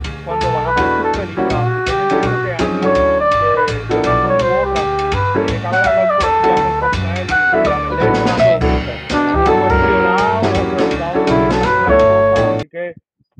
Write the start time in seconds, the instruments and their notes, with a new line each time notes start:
0.04 upright bass D2, kick, ride
0.31 flugelhorn A4
0.41 upright bass B1, kick, hi-hat pedal, ride
0.66 flugelhorn B4
0.76 upright bass E2, grand piano A3 B3 D4 E4 F#4, kick, ride
1.04 flugelhorn A4
1.13 upright bass F#2, kick, ride
1.37 grand piano G3 A#3 C#4 E4 F#4, muted upright bass stroke
1.50 upright bass A#2, flugelhorn F#4, kick, ride
1.72 muted upright bass stroke
1.86 upright bass C#3, flugelhorn G4, kick, hi-hat pedal, ride
2.10 grand piano F#3 C#4 D4 E4 A4, ride
2.23 upright bass B2, flugelhorn F#4, kick, ride
2.45 muted upright bass stroke
2.59 upright bass F#2, grand piano F3 C4 C#4 D#4 G#4, kick, hi-hat pedal, ride
2.82 grand piano F#3 C#4 D4 E4 A4, flugelhorn C#5, ride
2.95 upright bass D2, kick, ride
3.20 flugelhorn D5
3.31 upright bass G1, kick, ride
3.54 flugelhorn B4, muted upright bass stroke
3.68 upright bass A1, kick, hi-hat pedal, ride
3.89 grand piano F3 B3 D4 E4 A4, ride
4.04 upright bass B1, flugelhorn D5, kick, ride
4.29 flugelhorn C#5
4.39 upright bass C2, flugelhorn C5, kick, ride
4.65 flugelhorn G4
4.75 upright bass D2, kick, hi-hat pedal, ride
4.99 ride
5.12 upright bass G2, flugelhorn B4, kick, ride
5.35 grand piano G3 A#3 C#4 E4 A4
5.48 upright bass A2, kick, ride
5.72 flugelhorn F#5, snare
5.84 upright bass F#2, flugelhorn E5, kick, ride
6.10 flugelhorn D5
6.20 upright bass E2, flugelhorn A4, kick, hi-hat pedal, ride
6.42 grand piano F#3 B3 D4 E4 A4, muted upright bass stroke, ride
6.56 upright bass D2, kick, ride
6.82 flugelhorn B4
6.92 upright bass F#2, kick, hi-hat pedal, ride
7.16 ride
7.28 upright bass E2, flugelhorn F#5, kick, ride
7.52 grand piano F#3 B3 D4 E4 A4, flugelhorn E5
7.65 upright bass D2, flugelhorn D5, kick, ride
7.90 flugelhorn B4
8.00 upright bass A1, grand piano F#3 B3 D4 E4 A4
8.13 snare
8.25 snare
8.37 upright bass B1, flugelhorn E5, snare, hi-hat pedal
8.60 grand piano F#3 B3 D4 E4 A4, kick, crash
8.73 upright bass D2, kick
9.09 upright bass E2, trombone B2, flugelhorn D4, kick, snare, hi-hat pedal, ride
9.33 trombone E3, flugelhorn G4, muted upright bass stroke, kick
9.45 upright bass G2, trombone F#3, grand piano F#3 B3 D4 E4 A4, flugelhorn A4, kick, ride
9.68 trombone F#3, flugelhorn A#4, kick, crash
9.81 upright bass F#2, grand piano F#3 A#3 C#4 E4 G4
10.18 upright bass G2, kick, hi-hat pedal, ride
10.42 grand piano F#3 A#3 C#4 E4 G4, snare
10.55 upright bass E2, kick, hi-hat pedal, ride
10.78 grand piano F#3 C#4 D4 E4 A4, snare, ride
10.91 upright bass D2, kick, ride
11.13 grand piano F#3 C#4 D4 E4 A4, muted upright bass stroke
11.27 upright bass B1, trombone C#3, flugelhorn E4, kick, hi-hat pedal, ride
11.50 trombone F#3, flugelhorn A4, snare, ride
11.63 upright bass F#1, trombone F#3, flugelhorn B4, kick, snare, ride
11.86 grand piano F3 B3 D4 E4 A4, trombone A3, flugelhorn C#5, kick
11.99 upright bass G1, kick, ride
12.35 upright bass A1, grand piano F3 B3 D4 E4 A4, kick, hi-hat pedal, ride
12.59 ride